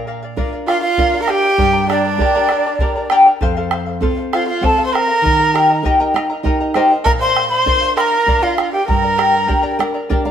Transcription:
Already playing: A#2
0.07 A#4 D5 F5
0.23 D5 F5
0.36 D4 F4 A#4 D5 F5, bombo low
0.53 D5 F5
0.67 F4 A#4 D5 F5, bombo rim
0.82 F4 D5 F5
0.98 D4 F4 A#4 D5 F5, bombo low
1.14 A#4 D5 F5
1.22 A#4 A#5
1.27 G4 A#4 D5 F5 G5, bombo rim
1.44 D5 F5, bombo rim
1.58 G2 A#4 D5 G5 A#5, bombo low
1.73 A#4 D5 A#5
1.89 D4 G4 A#4 D5 G5 A#5, bombo rim
2.05 A#4 D5 A#5
2.18 D4 G4 A#4 D5 G5 A#5, bombo low
2.35 G4 A#4 D5 G5 A#5
2.49 A#4 D5 G5 A#5, bombo rim
2.66 A#4 D5 A#5
2.79 D4 G4 A#4 D5 G5 A#5, bombo low
2.96 A#4 D5 A#5
3.10 G4 A#4 D5 G5 A#5, bombo rim
3.25 A#4 D5 A#5, bombo rim
3.41 F2 A4 C5 F5, bombo low
3.57 A4 C5 F5
3.71 A4 C5 F5, bombo rim
3.86 C5 F5
4.01 C4 F4 A4 C5 F5, bombo low
4.17 C5 F5
4.33 F4 A4 C5 F5, bombo rim
4.48 F4 C5 F5
4.61 C4 F4 A4 C5 F5 A5, bombo low
4.78 A4 C5 F5
4.86 C5 C6
4.93 A4 A#4 C5 F5 A#5, bombo rim
5.08 C5 F5, bombo rim
5.22 D#3 A#4 D#5 G5 A#5
5.26 bombo rim, bombo low
5.40 A#4 D#5 A#5
5.54 G4 A#4 D#5 G5 A#5, bombo rim
5.70 A#4 D#5 A#5
5.83 D#4 G4 A#4 D#5 G5 A#5, bombo low
6.00 G4 A#4 D#5 G5 A#5
6.14 A#4 D#5 F5 G5 A#5, bombo rim
6.30 A#4 D#5 A#5
6.43 D#4 G4 A#4 D#5 G5 A#5, bombo low
6.60 A#4 D#5 A#5
6.74 G4 A#4 C5 D#5 G5 A#5, bombo rim
6.91 A#4 D#5 A#5, bombo rim
7.04 A#2 A#4 D5 F5 A#5, bombo low
7.20 A#4 C5 D5 F5 C6
7.36 A#4 D5 F5, bombo rim
7.49 C5 F5 C6
7.53 D5
7.66 D4 F4 A#4 D5 F5, bombo low
7.81 D5 F5
7.96 A#4 D5 F5 C6, bombo rim
8.01 A#5
8.12 D5 F5
8.26 D4 F4 A#4 D5 F5, bombo low
8.42 F4 A#4 D5 F5
8.58 A#4 D5 F5, bombo rim
8.73 G4 D5 F5 G5, bombo rim
8.88 G2 A#4 D5 G5 A#5, bombo low
9.03 A#4 D5 A#5
9.18 G4 A#4 D5 G5 A#5, bombo rim
9.33 A#4 D5 A#5
9.47 D4 G4 A#4 D5 G5 A#5, bombo low
9.63 G4 A#4 D5 G5 A#5
9.79 A#4 D5 G5 A#5, bombo rim
9.94 A#4 D5 A#5
10.09 D4 G4 A#4 D5 G5 A#5, bombo low
10.25 A#4 D5 F5 A#5

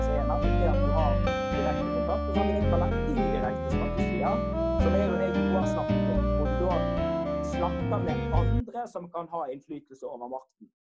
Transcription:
Already playing: A1 A2 A3 C4 F#4
0.18 D4
0.41 G1 G2 F3 A#3 D4 F4
0.73 D4
0.97 F3 A#3 D4
1.24 D2 C4
1.51 D2 D3 F3 A#3 D4
1.79 D2 D4
2.09 D4
2.34 G#3 D#4 G4
2.60 F1 F3 C4
2.91 A#3
3.16 G#3 C4 D#4 G4
3.43 D#2
3.70 E1 E3 G#3 D4 F#4
3.97 B1 G#3 D4 F#4
4.25 D4
4.54 E4
4.78 D#2 D#3 G3 A#3 C4 D4
5.08 A#3
5.34 G3 A#3 D4
5.61 A#1 D#4
5.88 A#1 A#2 G3 A#3 D4
6.15 A#1 D4
6.45 C4
6.70 F3 C4 D4 E4
6.97 D2 D3 E4
7.25 D4
7.53 F3 C4 E4
7.79 A1 A#3
8.07 C#2 C#3 B3 F4 A#4
8.33 G#1 F4 A#4

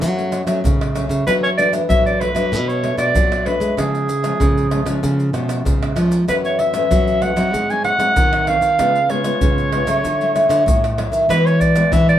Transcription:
Already playing: F#3 A3 C#4
0.01 F#2 F#3, pandeiro, maracas, surdo
0.17 F#3 A3 C#4, pandeiro, maracas
0.32 F#3 A3 C#4, pandeiro, tamborim, maracas
0.47 F#3 A3 C#4, pandeiro, tamborim, maracas
0.64 C#3, pandeiro, maracas, surdo
0.81 pandeiro, tamborim, maracas
0.95 F#3 A3 C#4, pandeiro, tamborim, maracas
1.09 C#3, pandeiro, maracas
1.26 F#2 E3 F#3 A3 D4 B4, pandeiro, tamborim, maracas, surdo
1.43 C#5, pandeiro, maracas
1.57 E3 A3 D4 D5, pandeiro, maracas
1.72 E3 A3 D4, pandeiro, tamborim, maracas
1.89 F#2 F#3 E5, pandeiro, maracas, surdo
2.06 D5, pandeiro, maracas
2.20 E3 A3 D4 B4, pandeiro, tamborim
2.35 F#3 A3 D4, pandeiro, tamborim, maracas
2.52 B2, pandeiro, maracas, surdo
2.68 C#5, pandeiro, maracas
2.83 F#3 A3 D4, pandeiro, tamborim
2.98 B2 D5, pandeiro, tamborim, maracas
3.15 F#2 F#3, pandeiro, maracas, surdo
3.32 pandeiro, tamborim, maracas
3.45 F#3 A3 D4 B4, pandeiro, tamborim
3.60 G#3, pandeiro, maracas
3.77 C#3 F3 G#3 C#4 G#4, pandeiro, tamborim, maracas, surdo
3.95 pandeiro, maracas
4.09 pandeiro, maracas
4.23 F3 G#3 C#4, pandeiro, tamborim, maracas
4.40 G#2 C#3, pandeiro, maracas, surdo
4.57 pandeiro, maracas
4.71 F3 G#3 C#4, pandeiro, tamborim
4.86 C#3 F3 G#3 C#4, pandeiro, tamborim, maracas
5.03 C#3, pandeiro, maracas, surdo
5.20 pandeiro, maracas
5.33 B2 F3 G#3 C#4, pandeiro, tamborim, maracas
5.49 pandeiro, tamborim, maracas
5.65 G#2 C#3, pandeiro, maracas, surdo
5.83 pandeiro, tamborim, maracas
5.96 F3 G#3 C#4, pandeiro, tamborim, maracas
6.12 pandeiro, maracas
6.28 F#2 E3 F#3 A3 C#4 B4, pandeiro, tamborim, maracas, surdo
6.45 C#5, pandeiro, maracas
6.59 E5, pandeiro
6.74 E3 A3 C#4, pandeiro, tamborim, maracas
6.91 C#3 F#3, pandeiro, maracas, surdo
7.08 pandeiro, maracas
7.22 E3 A3 C#4 F#5, pandeiro, tamborim
7.36 F#3 C4 D#4, pandeiro, tamborim, maracas
7.53 G#2 G#3, pandeiro, maracas, surdo
7.70 F#3 C4 D#4 G#5, pandeiro, maracas
7.84 F#3 C4 D#4 F#5, pandeiro, tamborim
7.99 F#3 G#3 C4 D#4, pandeiro, tamborim, maracas
8.16 D#3, pandeiro, maracas, surdo
8.33 pandeiro, tamborim, maracas
8.47 F#3 C4 D#4 F5, pandeiro, tamborim
8.61 D#3, pandeiro, maracas
8.79 C#3 G#3 B3 F4, pandeiro, tamborim, maracas, surdo
8.95 pandeiro, maracas
9.10 G#3 B3 F4 C#5, pandeiro
9.24 G#3 B3 F4, pandeiro, tamborim, maracas
9.41 G#2 C#3, pandeiro, maracas, surdo
9.58 pandeiro, maracas
9.72 G#3 B3 F4, pandeiro, tamborim
9.87 C#3 F#3 A3 E4, pandeiro, tamborim, maracas
10.04 D3, pandeiro, maracas, surdo
10.21 F#3 A3 E4, pandeiro, maracas
10.35 F#3 A3 E4, pandeiro, tamborim, maracas
10.49 D3, pandeiro, tamborim, maracas
10.66 A2, pandeiro, maracas, surdo
10.84 pandeiro, tamborim, maracas
10.98 F#3 A3 E4, pandeiro, tamborim
11.12 D#3, pandeiro, maracas
11.29 E3 G#3 B3 F#4 B4, pandeiro, tamborim, maracas, surdo
11.46 C#5, pandeiro, maracas
11.60 D5, pandeiro, maracas, surdo
11.75 G#3 B3 F#4, pandeiro, tamborim, maracas
11.92 B2 E3 E5, pandeiro, maracas, surdo
12.09 D5, pandeiro, maracas

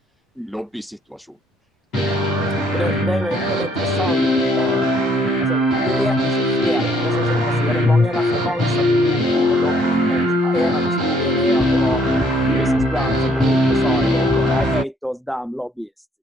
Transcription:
1.93 G2 D3 G3 A#3 D4 A#4 D5 G5
2.40 G3 A#3 D4
2.56 G2 D3 G3 A#3 D4
2.86 D3 G3 A#3 D4
3.02 muted overdriven electric guitar stroke
3.31 G3 A#3 D4
3.45 D3 G3 A#3
3.50 D4
3.62 muted overdriven electric guitar stroke
3.75 G2 D3 G3 A#3 D4
4.05 C3 G3 C4 E4 C5 E5
4.23 G3 C4 E4
4.36 C3 G3 C4
4.40 E4
4.82 G3 C4 E4
4.96 C3 G3 C4 E4
5.26 C3 G3 C4 E4
5.42 muted overdriven electric guitar stroke
5.71 G3 C4 E4
5.86 C3 G3 C4 E4
6.04 muted overdriven electric guitar stroke
6.17 C3 G3 C4 E4
6.62 G3 C4 E4
6.76 A#2 D3 F3 A#3 A#4 D5 F5
6.80 F4
7.23 F3 A#3 F4
7.38 A#2 D3 F3 A#3 F4
7.67 D3 F3 A#3 F4
7.85 muted overdriven electric guitar stroke
8.13 F3 A#3 F4
8.30 D3 F3 A#3 F4
8.45 muted overdriven electric guitar stroke
8.59 A#2 D3 F3 A#3 F4
9.04 F3 A#3 F4
9.18 F3 A3 C4 F4 A4 C5
9.64 A3 C4 F4
9.79 F3 A3 C4 F4
10.08 F3 A3 C4 F4
10.24 muted overdriven electric guitar stroke
10.54 A3 C4 F4
10.69 F3 A3 C4 F4
10.85 muted overdriven electric guitar stroke
10.98 F3 A3 C4 F4
11.44 A3 C4 F4
11.58 C2 C3 E3 G3 C4 G4 C5 E5
11.62 E4
11.90 C2
12.05 G3 C4 E4
12.19 C2 C3 E3 G3 C4 E4
12.50 E3 G3 C4 E4
12.65 muted overdriven electric guitar stroke
12.80 C2
12.96 G3 C4 E4
13.11 C2 E3 G3 C4 E4
13.27 muted overdriven electric guitar stroke
13.40 C3 E3 G3 C4 E4
13.70 C2
13.86 G3 C4 E4
14.00 C2 C3 E3 G3 C4
14.05 E4
14.30 C2
14.46 G3 C4 E4
14.60 C2 C3 E3 G3 C4 E4

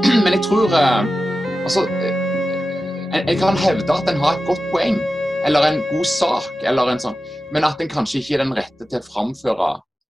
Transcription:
Already playing: F#3 C#4 G#4
0.28 C#4
0.64 C#3 F#4
1.03 F#3 A#4
1.44 C#4 C5
1.88 F#3 C#5
2.34 C#4
2.80 F#3
3.24 C#2 G#2
3.29 F3 G#3 C#5
3.36 C#4 G#4

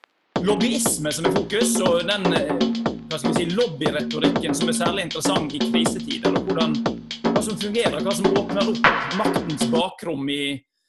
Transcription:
0.36 kick, closed hi-hat
0.50 low conga
0.60 open hi-hat, high conga
0.75 closed hi-hat
0.86 kick, closed hi-hat
1.11 open hi-hat
1.25 closed hi-hat, low conga
1.36 kick, closed hi-hat
1.50 closed hi-hat
1.61 open hi-hat, high conga
1.75 high conga
1.86 kick, closed hi-hat
2.00 closed hi-hat
2.11 open hi-hat
2.25 closed hi-hat, low conga
2.36 kick, closed hi-hat
2.50 low conga
2.61 open hi-hat, high conga
2.75 closed hi-hat
2.86 kick, closed hi-hat
3.11 open hi-hat
3.24 closed hi-hat, high conga, low conga
3.36 kick, closed hi-hat
3.50 closed hi-hat
3.61 open hi-hat
3.86 kick, closed hi-hat
3.99 closed hi-hat, high conga
4.11 open hi-hat
4.24 closed hi-hat, high conga, low conga
4.36 kick, closed hi-hat
4.49 low conga
4.61 open hi-hat, high conga
4.75 closed hi-hat
4.86 kick, closed hi-hat
5.11 open hi-hat
5.25 closed hi-hat, low conga
5.36 kick, closed hi-hat
5.50 closed hi-hat
5.60 open hi-hat, high conga
5.74 high conga
5.86 kick, closed hi-hat
6.00 closed hi-hat
6.11 open hi-hat
6.25 closed hi-hat, low conga
6.36 kick, closed hi-hat
6.50 closed hi-hat, low conga
6.60 open hi-hat, high conga
6.75 closed hi-hat
6.86 kick, closed hi-hat
7.11 open hi-hat
7.24 closed hi-hat, high conga, low conga
7.36 kick, closed hi-hat
7.50 closed hi-hat
7.61 open hi-hat
7.75 closed hi-hat
7.86 kick, closed hi-hat
8.00 closed hi-hat, high conga
8.11 open hi-hat
8.24 closed hi-hat, high conga, low conga
8.36 kick, closed hi-hat, shaker
8.49 low conga, shaker
8.60 open hi-hat, high conga, shaker
8.75 closed hi-hat, shaker
8.85 kick, clap, closed hi-hat, shaker
9.01 shaker
9.11 open hi-hat, shaker
9.25 closed hi-hat, low conga, shaker
9.36 kick, closed hi-hat, shaker
9.50 closed hi-hat, shaker
9.61 open hi-hat, high conga, shaker
9.75 high conga, shaker

